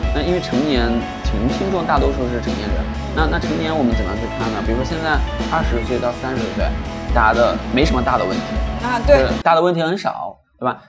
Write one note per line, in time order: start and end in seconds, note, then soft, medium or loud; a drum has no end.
0.00 0.25 F#1 medium
0.00 0.27 F#3 medium
0.00 0.27 A3 medium
0.00 0.28 C#4 medium
0.00 0.27 F#4 loud
0.00 1.96 C#5 medium
0.00 0.38 E5 medium
0.00 1.96 F#5 medium
0.00 1.96 A5 medium
0.00 9.42 E6 medium
0.00 kick loud
0.00 open hi-hat medium
0.27 0.71 F#1 medium
0.27 0.50 F#3 medium
0.27 0.51 A3 medium
0.27 0.52 C#4 medium
0.27 0.51 F#4 medium
0.27 open hi-hat medium
0.41 0.91 E5 medium
0.52 0.75 F#3 loud
0.52 0.75 A3 loud
0.52 0.76 C#4 medium
0.52 0.76 F#4 loud
0.52 snare loud
0.52 open hi-hat medium
0.75 1.19 F#1 medium
0.75 0.98 F#3 medium
0.75 0.99 A3 medium
0.75 1.00 C#4 medium
0.75 0.99 F#4 medium
0.75 kick medium
0.75 open hi-hat soft
0.89 1.02 B4 medium
1.00 1.24 F#3 medium
1.00 1.24 A3 medium
1.00 1.25 C#4 loud
1.00 1.24 F#4 loud
1.00 1.49 C#5 medium
1.00 open hi-hat medium
1.25 1.68 C#2 medium
1.25 1.48 F#3 medium
1.25 1.48 A3 medium
1.25 1.49 C#4 medium
1.25 1.49 F#4 medium
1.25 kick medium
1.25 open hi-hat soft
1.49 1.72 F#3 medium
1.49 1.72 A3 medium
1.49 1.74 C#4 medium
1.49 1.73 F#4 loud
1.49 1.95 C#5 medium
1.49 snare medium
1.49 open hi-hat medium
1.73 1.95 F#1 loud
1.73 1.97 F#3 medium
1.73 1.97 A3 medium
1.73 1.98 C#4 medium
1.73 1.97 F#4 medium
1.73 open hi-hat soft
1.97 2.19 C#2 loud
1.97 2.20 C#3 medium
1.97 2.21 E3 medium
1.97 2.21 G#3 medium
1.97 2.22 C#4 loud
1.97 2.22 E4 medium
1.97 2.21 G#4 medium
1.97 5.60 C#5 medium
1.97 5.60 E5 medium
1.97 3.41 E5 medium
1.97 3.92 G#5 medium
1.97 kick loud
1.97 open hi-hat medium
2.21 2.65 C#2 medium
2.21 2.45 C#3 medium
2.21 2.46 E3 medium
2.21 2.45 G#3 medium
2.21 2.46 C#4 medium
2.21 2.46 E4 medium
2.21 2.46 G#4 medium
2.21 open hi-hat soft
2.46 2.69 C#3 medium
2.46 2.70 E3 medium
2.46 2.70 G#3 medium
2.46 2.70 C#4 medium
2.46 2.71 E4 loud
2.46 2.70 G#4 medium
2.46 snare loud
2.46 open hi-hat medium
2.69 2.92 C#2 medium
2.69 2.94 C#3 medium
2.69 2.95 E3 medium
2.69 2.94 G#3 medium
2.69 2.95 C#4 medium
2.69 2.96 E4 medium
2.69 2.95 G#4 medium
2.69 kick medium
2.69 open hi-hat soft
2.94 3.17 C#2 medium
2.94 3.19 C#3 medium
2.94 3.18 E3 medium
2.94 3.19 G#3 medium
2.94 3.19 C#4 loud
2.94 3.20 E4 loud
2.94 3.19 G#4 loud
2.94 open hi-hat medium
3.18 3.84 G#1 medium
3.18 3.43 C#3 medium
3.18 3.43 E3 medium
3.18 3.44 G#3 medium
3.18 3.44 C#4 medium
3.18 3.45 E4 medium
3.18 3.44 G#4 medium
3.18 kick medium
3.18 open hi-hat soft
3.42 3.68 C#3 medium
3.42 3.68 E3 medium
3.42 3.68 G#3 medium
3.42 3.68 C#4 medium
3.42 3.70 E4 medium
3.42 3.68 G#4 medium
3.42 snare loud
3.42 open hi-hat medium
3.68 3.92 C#3 medium
3.68 3.92 E3 medium
3.68 3.92 G#3 medium
3.68 3.92 C#4 medium
3.68 3.94 E4 medium
3.68 3.92 G#4 medium
3.68 open hi-hat soft
3.92 4.14 A1 medium
3.92 4.16 A2 medium
3.92 4.17 E3 medium
3.92 4.17 A3 medium
3.92 4.17 C#4 medium
3.92 4.18 E4 loud
3.92 4.16 A4 loud
3.92 4.30 E5 medium
3.92 5.63 A5 medium
3.92 kick medium
3.92 open hi-hat medium
4.16 4.60 A1 medium
4.16 4.41 A2 medium
4.16 4.42 E3 medium
4.16 4.42 A3 medium
4.16 4.42 C#4 medium
4.16 4.43 E4 medium
4.16 4.41 A4 medium
4.16 open hi-hat soft
4.31 4.55 E5 medium
4.40 4.65 A2 medium
4.40 4.66 E3 medium
4.40 4.66 A3 loud
4.40 4.66 C#4 medium
4.40 4.67 E4 loud
4.40 4.65 A4 medium
4.40 snare medium
4.40 open hi-hat medium
4.55 4.80 C#5 medium
4.65 5.09 A1 medium
4.65 4.89 A2 medium
4.65 4.90 E3 medium
4.65 4.89 A3 medium
4.65 4.90 C#4 medium
4.65 4.91 E4 medium
4.65 4.90 A4 medium
4.65 kick medium
4.65 open hi-hat medium
4.80 4.92 B4 medium
4.90 5.13 A2 medium
4.90 5.14 E3 medium
4.90 5.14 A3 medium
4.90 5.14 C#4 loud
4.90 5.15 E4 medium
4.90 5.14 A4 medium
4.90 5.27 C#5 medium
4.90 open hi-hat medium
5.13 5.58 B1 medium
5.13 5.37 A2 medium
5.13 5.38 E3 medium
5.13 5.38 A3 medium
5.13 5.38 C#4 medium
5.13 5.39 E4 medium
5.13 5.38 A4 medium
5.13 kick medium
5.13 open hi-hat medium
5.27 5.39 D5 medium
5.38 5.62 A2 medium
5.38 5.63 E3 medium
5.38 5.62 A3 medium
5.38 5.62 C#4 medium
5.38 5.65 E4 medium
5.38 5.63 A4 loud
5.38 5.77 B4 medium
5.38 snare medium
5.38 open hi-hat medium
5.63 6.06 E1 medium
5.63 5.87 E3 loud
5.63 5.87 G#3 medium
5.63 5.87 B3 medium
5.63 5.88 E4 loud
5.63 5.88 G#4 loud
5.63 7.82 B4 medium
5.63 7.81 E5 medium
5.63 7.82 G#5 medium
5.63 kick medium
5.63 open hi-hat soft
5.76 5.81 A4 medium
5.87 6.11 E3 medium
5.87 6.11 G#3 medium
5.87 6.12 B3 medium
5.87 6.13 E4 medium
5.87 7.54 G#4 medium
5.87 6.12 G#4 loud
5.87 open hi-hat medium
6.12 6.56 E1 medium
6.12 6.36 E3 medium
6.12 6.36 G#3 medium
6.12 6.36 B3 medium
6.12 6.37 E4 medium
6.12 6.36 G#4 medium
6.12 open hi-hat soft
6.36 6.61 E3 medium
6.36 6.61 G#3 loud
6.36 6.61 B3 medium
6.36 6.62 E4 loud
6.36 6.61 G#4 loud
6.36 snare medium
6.36 open hi-hat medium
6.60 6.83 E1 medium
6.60 6.85 E3 medium
6.60 6.84 G#3 medium
6.60 6.85 B3 medium
6.60 6.86 E4 medium
6.60 6.85 G#4 medium
6.60 kick medium
6.60 open hi-hat soft
6.85 7.07 E1 loud
6.85 7.09 E3 medium
6.85 7.09 G#3 medium
6.85 7.09 B3 loud
6.85 7.11 E4 loud
6.85 7.10 G#4 medium
6.85 open hi-hat medium
7.08 7.74 B1 medium
7.08 7.34 E3 medium
7.08 7.33 G#3 medium
7.08 7.34 B3 medium
7.08 7.35 E4 medium
7.08 7.34 G#4 medium
7.08 kick medium
7.08 open hi-hat soft
7.33 7.58 E3 medium
7.33 7.58 G#3 medium
7.33 7.58 B3 medium
7.33 7.59 E4 medium
7.33 7.58 G#4 medium
7.33 snare loud
7.33 open hi-hat medium
7.59 7.82 E3 medium
7.59 7.82 G#3 medium
7.59 7.82 B3 medium
7.59 7.83 E4 medium
7.59 7.82 G#4 medium
7.59 open hi-hat soft
7.82 8.04 F#1 medium
7.82 8.06 F#2 medium
7.82 8.07 C#3 medium
7.82 8.07 F#3 loud
7.82 8.07 A3 medium
7.82 8.08 C#4 loud
7.82 8.05 F#4 loud
7.82 9.42 C#5 medium
7.82 8.17 E5 medium
7.82 9.42 F#5 medium
7.82 9.42 A5 medium
7.82 kick loud
7.82 open hi-hat medium
8.07 8.50 F#1 loud
8.07 8.30 F#2 medium
8.07 8.30 C#3 medium
8.07 8.31 F#3 medium
8.07 8.31 A3 medium
8.07 8.32 C#4 medium
8.07 8.30 F#4 medium
8.07 open hi-hat soft
8.18 8.69 E5 loud
8.31 8.54 F#2 loud
8.31 8.55 C#3 medium
8.31 8.55 F#3 medium
8.31 8.55 A3 medium
8.31 8.56 C#4 loud
8.31 8.54 F#4 loud
8.31 snare medium
8.31 open hi-hat medium
8.55 8.99 F#1 medium
8.55 8.78 F#2 medium
8.55 8.78 C#3 medium
8.55 8.79 F#3 medium
8.55 8.79 A3 medium
8.55 8.79 C#4 medium
8.55 8.79 F#4 medium
8.55 kick medium
8.55 open hi-hat medium
8.66 9.42 B4 medium
8.79 9.03 F#2 medium
8.79 9.03 C#3 medium
8.79 9.04 F#3 medium
8.79 9.04 A3 medium
8.79 9.04 C#4 loud
8.79 9.04 F#4 medium
8.79 open hi-hat medium
9.04 9.42 C#2 medium
9.04 9.26 F#2 medium
9.04 9.27 C#3 medium
9.04 9.27 F#3 medium
9.04 9.28 A3 medium
9.04 9.27 C#4 medium
9.04 9.29 F#4 medium
9.04 kick medium
9.04 open hi-hat soft
9.27 9.42 F#2 medium
9.27 9.42 C#3 medium
9.27 9.42 F#3 medium
9.27 9.42 A3 loud
9.27 9.42 C#4 loud
9.27 9.42 F#4 medium
9.27 snare medium
9.27 open hi-hat medium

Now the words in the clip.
那因为成年听听众大多数是成年人，那那成年我们怎么样去看呢？比如说现在二十岁到三十岁。大家的没什么大的问题啊，对，大的问题很少，对吧？